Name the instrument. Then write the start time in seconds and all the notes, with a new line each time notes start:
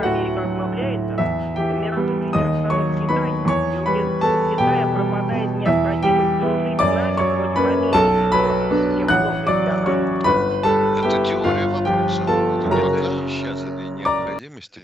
grand piano
Already playing: D2 F#3 A3 G4 A4 B4 G5 A5 B5
0.03 A2 F#4 F#5
0.43 F#3
0.81 A2
1.18 E2 E4 E5
1.56 E3 G4 G5
1.96 G3 B3
2.33 D#2 D#5 D#6
2.70 F#3 C#5 C#6
3.09 B3 D#4 B4 B5
3.45 E2 C#5 C#6
3.86 G3 B4 B5
4.21 B3 A4 A5
4.58 B2 G4 G5
4.95 G3
5.31 B2
5.66 E2 E4 E5
6.03 G3 G4 G5
6.42 B3 E4
6.79 F#2 D5 D6
7.17 F#3 C#5 C#6
7.56 A#3 C#4 B4 B5
7.93 B1 A4 A5
8.32 F#3 B4 B5
8.71 B3 D4
9.08 A1 F#5 F#6
9.47 F#3 D5 D6
9.86 C#4 F#4 C#5 C#6
10.24 G1 B4 B5
10.63 G3 A4 A5
11.03 B3 E4 G4 G5
11.44 G1 F4 F5
11.85 F3 G4 G5
12.27 B3 F4 A4 A5
12.65 F#1
12.69 C#3 C#4 F#4 A#4 A#5
14.05 D5 A#5 D6